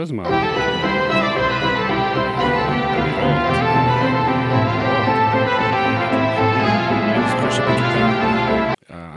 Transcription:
0.25 harpsichord C4 E4 G4
0.29 harpsichord C2, double bass section C2, cello section C2, viola section E4, trumpet G4, violin section G4 G5
0.43 trumpet A4, violin section A4 A5
0.56 harpsichord C2, double bass section C2, cello section C2, viola section E4, violin section B4 B5, trumpet B4
0.83 double bass section C2, cello section C2, harpsichord C2, viola section E4, violin section C5 C6, trumpet C5
1.10 harpsichord C2, cello section C2, double bass section C2, viola section E4, violin section E5 E6, trumpet E5
1.22 trumpet D5, violin section D5 D6
1.35 harpsichord C2, cello section C2, double bass section C2, viola section E4, violin section C5 C6, trumpet C5
1.49 violin section B4 B5, trumpet B4
1.62 harpsichord C2, double bass section C2, cello section C2, viola section E4
1.76 violin section A4 A5, trumpet A4
1.88 harpsichord C2, double bass section C2, cello section C2, viola section E4, violin section G4 G5, trumpet G4
2.14 harpsichord C2, double bass section C2, cello section C2, viola section E4, violin section C5 C6, trumpet C5
2.37 harpsichord B3 F4 G4, violin section B4 B5
2.42 cello section D2, harpsichord D2, double bass section D2, viola section B3, trumpet B4
2.55 violin section A4 A5, trumpet A4
2.68 harpsichord D2, cello section D2, double bass section D2, viola section B3, violin section G4 G5, trumpet G4
2.94 cello section D2, double bass section D2, harpsichord D2, viola section B3, violin section F4 F5, trumpet F4
3.08 violin section E4 E5, trumpet E4
3.21 cello section D2, double bass section D2, harpsichord D2, viola section B3, violin section F4 F5, trumpet F4
3.44 cello section E2, harpsichord C4 E4 G4, viola section C4, violin section G4 G5
3.48 double bass section E1, harpsichord E2, trumpet G4
3.60 violin section A4 A5, trumpet A4
3.74 double bass section E1, harpsichord E2, cello section E2, viola section C4
3.88 violin section B4 B5, trumpet B4
4.00 double bass section E1, cello section E2, harpsichord E2, viola section C4, violin section C5 C6, trumpet C5
4.13 violin section A4 A5, trumpet A4
4.26 double bass section E1, cello section E2, harpsichord E2, viola section C4, violin section G4 G5, trumpet G4
4.50 double bass section A1, cello section A2, harpsichord C4 E4, viola section C4, violin section E4 E5, trumpet E4
4.55 harpsichord A2
4.65 violin section F4 F5, trumpet F4
4.77 double bass section A1, cello section A2, harpsichord A2, viola section C4, violin section G4 G5
4.81 trumpet G4
5.05 double bass section A1, cello section A2, harpsichord A2, viola section C4, violin section A4 A5, trumpet A4
5.32 double bass section A1, cello section A2, harpsichord A2, viola section C4, violin section C5 C6, trumpet C5
5.44 violin section B4 B5, trumpet B4
5.56 double bass section A1, cello section A2, harpsichord A2, viola section C4, violin section A4 A5, trumpet A4
5.71 violin section G4 G5, trumpet G4
5.84 double bass section A1, cello section A2, harpsichord A2, viola section C4
5.98 violin section F4 F5, trumpet F4
6.09 double bass section A1, cello section A2, harpsichord A2, viola section C4, violin section E4 E5, trumpet E4
6.35 double bass section A1, cello section A2, harpsichord A2, viola section C4, violin section A4 A5, trumpet A4
6.60 double bass section B1, cello section B2, harpsichord G#3 D4 E4, violin section G#4 G#5, trumpet G#4
6.64 harpsichord B2, viola section G#3
6.76 trumpet F4, violin section F4 F5
6.88 double bass section B1, cello section B2, harpsichord B2, viola section G#3, trumpet E4, violin section E4 E5
7.13 double bass section B1, harpsichord B2, cello section B2, viola section G#3, violin section D4 D5, trumpet D4
7.28 trumpet C4, violin section C4 C5
7.40 double bass section B1, cello section B2, harpsichord B2, viola section G#3, violin section D4 D5, trumpet D4
7.64 cello section C3, harpsichord A3 C4 E4, violin section E4 E5
7.68 double bass section C2, harpsichord C3, viola section A3, trumpet E4
7.79 violin section F4 F5, trumpet F4
7.94 double bass section C2, cello section C3, harpsichord C3, viola section A3
8.07 violin section G4 G5, trumpet G4
8.20 double bass section C2, cello section C3, harpsichord C3, viola section A3, violin section A4 A5, trumpet A4
8.34 trumpet F4, violin section F4 F5
8.46 double bass section C2, cello section C3, harpsichord C3, viola section A3, trumpet E4, violin section E4 E5
8.69 harpsichord A3 E4

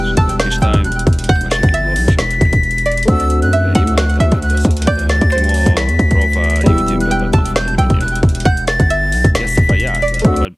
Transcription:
Already playing: 808-style bass E1, grand piano G3 B3 E4 G4, synth pluck G5, flute F#6
0.17 808-style bass E1, synth pluck A5, flute E6, kick, closed hi-hat
0.29 closed hi-hat
0.40 flute G6, snare, closed hi-hat
0.52 closed hi-hat
0.62 808-style bass B1, synth pluck G5, flute E6, closed hi-hat
0.74 808-style bass E1, kick, closed hi-hat
0.84 flute F#6, closed hi-hat
0.92 closed hi-hat
0.99 closed hi-hat
1.07 808-style bass E1, kick, closed hi-hat
1.13 closed hi-hat
1.19 closed hi-hat
1.24 closed hi-hat
1.29 808-style bass E1, synth pluck F#5, flute G6, kick, closed hi-hat
1.41 closed hi-hat
1.51 flute A6, snare, closed hi-hat
1.63 808-style bass G1, kick, closed hi-hat
1.74 synth pluck E5, closed hi-hat
1.96 808-style bass B1, open hi-hat
2.08 808-style bass E1, kick, closed hi-hat
2.19 flute B6, snare, closed hi-hat
2.31 closed hi-hat
2.41 808-style bass E1, kick, closed hi-hat
2.53 kick, closed hi-hat
2.63 closed hi-hat
2.71 closed hi-hat
2.78 closed hi-hat
2.86 synth pluck D5, closed hi-hat
2.92 closed hi-hat
2.97 closed hi-hat
3.03 grand piano A3, closed hi-hat
3.07 808-style bass D2, grand piano C4 D4 F#4, flute E6, kick, closed hi-hat
3.20 closed hi-hat
3.30 closed hi-hat
3.42 808-style bass F#2, flute F#6, closed hi-hat
3.53 synth pluck E5, closed hi-hat
3.75 808-style bass D2, synth pluck F#5, flute E6, kick, closed hi-hat
3.87 closed hi-hat
3.98 flute F#6, snare, closed hi-hat
4.10 closed hi-hat
4.20 808-style bass D2, synth pluck E5, flute E6, closed hi-hat
4.32 808-style bass D2, kick, closed hi-hat
4.42 flute F#6, closed hi-hat
4.50 closed hi-hat
4.57 closed hi-hat
4.65 808-style bass D2, kick, closed hi-hat
4.71 closed hi-hat
4.77 closed hi-hat
4.82 closed hi-hat
4.87 808-style bass D2, synth pluck D5, flute G6, kick, closed hi-hat
4.99 closed hi-hat
5.09 flute A6, snare, closed hi-hat
5.21 808-style bass D2, kick, closed hi-hat
5.32 synth pluck C5, closed hi-hat
5.38 closed hi-hat
5.44 closed hi-hat
5.49 closed hi-hat
5.54 open hi-hat
5.66 808-style bass C2, kick, closed hi-hat
5.77 flute B6, snare, closed hi-hat
5.89 808-style bass E2, closed hi-hat
5.99 808-style bass D2, kick, closed hi-hat
6.11 kick, closed hi-hat
6.21 closed hi-hat
6.33 closed hi-hat
6.44 closed hi-hat
6.50 closed hi-hat
6.56 closed hi-hat
6.61 grand piano G3, closed hi-hat
6.65 808-style bass E1, grand piano B3 E4 G4, flute E6, kick, closed hi-hat
6.78 closed hi-hat
6.88 closed hi-hat
7.00 flute F#6, closed hi-hat
7.11 synth pluck G5, closed hi-hat
7.33 808-style bass E1, synth pluck A5, flute E6, kick, closed hi-hat
7.46 closed hi-hat
7.56 flute G6, snare, closed hi-hat
7.68 closed hi-hat
7.78 808-style bass B1, synth pluck G5, flute E6, closed hi-hat
7.90 808-style bass E1, kick, closed hi-hat
8.01 flute F#6, closed hi-hat
8.08 closed hi-hat
8.16 closed hi-hat
8.23 808-style bass E1, kick, closed hi-hat
8.29 closed hi-hat
8.35 closed hi-hat
8.40 closed hi-hat
8.45 808-style bass E1, synth pluck F#5, flute G6, kick, closed hi-hat
8.57 closed hi-hat
8.67 flute A6, snare, closed hi-hat
8.80 808-style bass G1, kick, closed hi-hat
8.90 synth pluck E5, closed hi-hat
9.12 808-style bass B1, open hi-hat
9.24 808-style bass E1, kick, closed hi-hat
9.35 flute B6, snare, closed hi-hat
9.47 closed hi-hat
9.57 808-style bass E1, kick, closed hi-hat
9.69 kick, closed hi-hat
9.80 closed hi-hat
9.87 closed hi-hat
9.95 closed hi-hat
10.02 synth pluck D5, closed hi-hat
10.08 closed hi-hat
10.14 closed hi-hat
10.19 grand piano A3, closed hi-hat
10.24 808-style bass D2, grand piano C4 D4 F#4, flute E6, kick, closed hi-hat
10.36 closed hi-hat

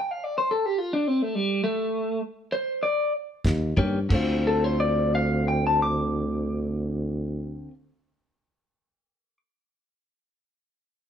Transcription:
Already playing: clean electric guitar E5 G5
0.11 clean electric guitar F5
0.24 clean electric guitar D5
0.38 clean electric guitar C5
0.51 clean electric guitar A4
0.66 clean electric guitar G4
0.78 clean electric guitar F4
0.93 clean electric guitar D4
1.08 clean electric guitar C4
1.22 clean electric guitar A3
1.35 clean electric guitar G3
1.64 clean electric guitar A3
2.52 clean electric guitar C5
2.83 clean electric guitar D5
3.44 tuba D#2, kick, snare, closed hi-hat
3.77 tuba G2, clean electric guitar D#3 A#3 C#4 G4, kick
4.09 tuba D2, clean electric guitar D3 A3, kick, crash
4.14 clean electric guitar C4 F4
4.47 clean electric guitar A4
4.64 clean electric guitar C5
4.80 clean electric guitar D5
5.15 clean electric guitar F5
5.48 clean electric guitar G5
5.67 clean electric guitar A5
5.82 clean electric guitar D6

